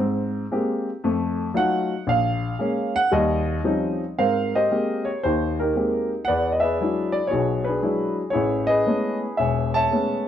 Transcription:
grand piano
0.00 G#2 C4
0.52 G#3 A#3 C4 G4
1.04 F2 A3
1.54 F#3 A3 D#4 F4 F#5
2.07 A#1 F5
2.59 G#3 A#3 C#4
2.96 F#5
3.12 D#2 G3 D#5
3.64 F3 G3 C4 C#4 D#4
4.18 G#2 C4 A#4 C5 F5
4.55 G4 C5 D#5
4.71 G#3 A#3 C4 G4
5.05 C#5
5.23 D#2 D#4 G4 C5
5.59 D#4 G4 A#4
5.75 G#3 A#3 C4 G4
6.25 B4 D5 F#5
6.29 E2
6.52 D#5
6.60 G#4 B4 E5
6.80 F#3 G#3 D4 E4
7.12 D5
7.27 F#4 G#4 C#5
7.32 B1
7.65 G#4 B4
7.69 D4
7.82 F#3 G#3 D4 E4
8.30 E4 G#4 C#5
8.35 A1
8.67 G#4 B4 D#5
8.86 G#3 A3 B3 C#4
9.37 E1 C#5 E5 G#5
9.74 C#5 E5 A5
9.91 G#3 A3 B3 C#4

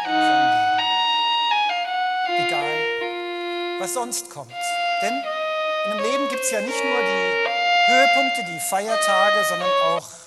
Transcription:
violin
0.07 D#4 F#5
0.78 A#5
1.51 G#5
1.69 F5
1.87 F#5
2.25 F4 F5
2.63 A#4
3.01 F4
4.53 F5
5.26 D#5
5.99 C#5
6.34 C5
6.70 C#4 A#4
7.45 F5
8.90 D#5
9.62 C#5

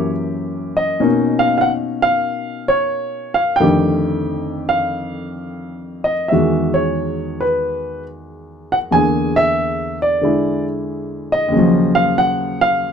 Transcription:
grand piano
Already playing: F#2 E3 A#3 G4
0.77 D#5
1.00 B2 A#3 C#4 D#4
1.39 F5
1.58 F5 F#5
2.02 F5
2.68 C#5
3.34 F5
3.56 G5
3.60 F2 D3 D#3 A3 G4
4.69 F5
6.04 D#5
6.28 E2 D#3 E5
6.32 G#3 F#4
6.74 C#5
7.41 B4
8.72 F#5
8.91 E2 D3 A#3 G#5
8.96 G#4
9.36 E5
10.02 D5
10.21 D3 G#3 E4
11.32 D#5
11.48 D#2 C#3
11.56 F3 F#3
11.95 F5
12.18 F#5
12.61 F5

